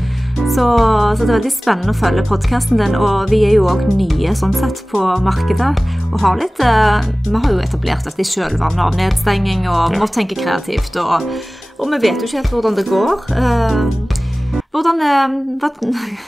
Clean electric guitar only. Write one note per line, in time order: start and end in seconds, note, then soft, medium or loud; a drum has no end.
0.36 0.53 B3 medium
0.36 0.54 D4 medium
0.36 0.54 F#4 medium
0.36 0.54 B4 medium
1.20 1.37 B3 medium
1.20 1.37 D4 medium
1.20 1.37 F#4 medium
1.20 1.37 B4 medium
2.03 2.20 C4 medium
2.03 2.20 E4 medium
2.03 2.21 A4 medium
2.03 2.21 C5 medium
2.26 muted clean electric guitar stroke soft
2.85 3.03 C4 medium
2.85 3.03 E4 medium
2.85 3.03 A4 medium
2.85 3.04 C5 loud
3.69 3.86 C4 medium
3.69 3.86 E4 medium
3.69 3.87 G4 medium
3.69 3.87 C5 medium
4.53 4.70 C4 medium
4.53 4.70 E4 medium
4.53 4.70 G4 loud
4.53 4.71 C5 medium
5.35 5.53 B3 medium
5.35 5.53 E4 medium
5.35 5.53 G#4 medium
5.35 5.54 B4 medium
5.58 muted clean electric guitar stroke medium
6.19 6.37 B3 medium
6.19 6.37 E4 medium
6.19 6.37 G#4 medium
6.19 6.37 B4 medium
7.02 7.19 B3 medium
7.02 7.20 D4 medium
7.02 7.20 F#4 medium
7.02 7.20 B4 medium
7.85 8.03 B3 medium
7.85 8.03 D4 medium
7.85 8.03 F#4 medium
7.85 8.03 B4 medium
8.69 8.86 C4 medium
8.69 8.86 E4 medium
8.69 8.87 A4 medium
8.69 8.87 C5 medium
8.91 muted clean electric guitar stroke medium
9.53 9.70 C4 medium
9.53 9.70 E4 medium
9.53 9.70 A4 medium
9.53 9.70 C5 medium
10.36 10.53 C4 medium
10.36 10.53 E4 medium
10.36 10.53 G4 medium
10.36 10.54 C5 medium
11.19 11.36 C4 medium
11.19 11.36 E4 medium
11.19 11.37 G4 medium
11.19 11.37 C5 medium
12.02 12.20 B3 medium
12.02 12.20 E4 medium
12.02 12.20 G#4 medium
12.02 12.20 B4 medium
12.25 muted clean electric guitar stroke soft
12.86 13.03 B3 medium
12.86 13.03 E4 medium
12.86 13.04 G#4 medium
12.86 13.03 B4 medium
13.69 13.86 B3 medium
13.69 13.87 D4 medium
13.69 13.87 F#4 medium
13.69 13.87 B4 medium
14.52 14.60 B3 medium
14.52 14.60 D4 medium
14.52 14.60 F#4 medium
14.52 14.60 B4 medium